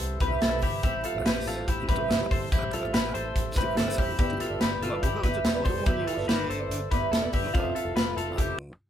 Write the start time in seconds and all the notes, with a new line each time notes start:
Already playing: G3 C4 E4 A4 B4 C5
0.00 C2
0.20 C2 G3 C4 E4 G4 B4, kick, closed hi-hat
0.42 B1 E4 A4, snare, closed hi-hat
0.52 C3 E3 G3 C4 E4 B4
0.62 G1 E4 G4, kick, open hi-hat
0.83 A1 G3 C4 E4 G4 C5, kick, closed hi-hat
1.04 F4 A4, closed hi-hat
1.15 A1 G3 C4 E4 C5
1.25 A1 G4 B4, snare, closed hi-hat
1.46 A1 F4 A4, closed hi-hat
1.56 G3 C4 E4 C5
1.68 A1 E4 G4, kick, closed hi-hat
1.88 A1 G3 C4 E4 G4 B4 C5, kick, closed hi-hat
2.10 G1, snare, closed hi-hat
2.20 A2 E3 G3 C4 E4 C5
2.31 G1 A4 C5, kick, open hi-hat
2.51 A1 G3 C4 E4 G4 C5, kick, closed hi-hat
2.73 F4 A4, closed hi-hat
2.83 A1 G3 C4 E4 C5
2.94 A1 G4 B4, snare, closed hi-hat
3.14 A1 A4 C5, closed hi-hat
3.24 G3 C4 E4 C5
3.36 A1, kick, closed hi-hat
3.54 A1 G3 C4 E4 G4 B4 C5, kick, snare, closed hi-hat
3.77 G1 E4 A4, snare, closed hi-hat
3.87 A2 E3 G3 C4 E4 C5
3.98 F1 E4 G4, kick, open hi-hat
4.18 G1 B3 E4 G4 B4 D5 E5, kick, closed hi-hat
4.40 F4 A4, closed hi-hat
4.50 G1 E4 B4 D5
4.60 G1 G4 B4, snare, closed hi-hat
4.80 G1 F4 A4, closed hi-hat
4.91 E4 B4 D5
5.03 G1 E4 G4, kick, closed hi-hat
5.22 G1 B3 E4 G4 B4 D5, kick, snare, closed hi-hat
5.44 E1, snare, closed hi-hat
5.54 G3 B3 E4 B4 D5
5.65 F1 A4 C5, kick, open hi-hat
5.86 G1 B3 E4 G4 B4 D5, kick, closed hi-hat
6.07 F4 A4, closed hi-hat
6.17 G1 E4 B4 D5
6.28 G1 G4 B4, snare, closed hi-hat
6.48 G1 A4 C5, closed hi-hat
6.59 E4 B4 D5
6.70 G1, closed hi-hat
6.91 G1 B3 E4 G4 B4 D5, kick, snare, closed hi-hat
7.11 E1 E4 A4, snare, closed hi-hat
7.22 G3 B3 E4 B4 D5
7.33 G1 E4 G4, kick, open hi-hat
7.54 F1 F3 C4 E4 F4 A4 E5, kick, closed hi-hat
7.75 F4 A4, closed hi-hat
7.85 F1 C4 E4 A4
7.95 F1 F4 B4, snare, closed hi-hat
8.17 F1 F4 A4, closed hi-hat
8.27 C4 E4 A4
8.38 F1 E4 G4, kick, closed hi-hat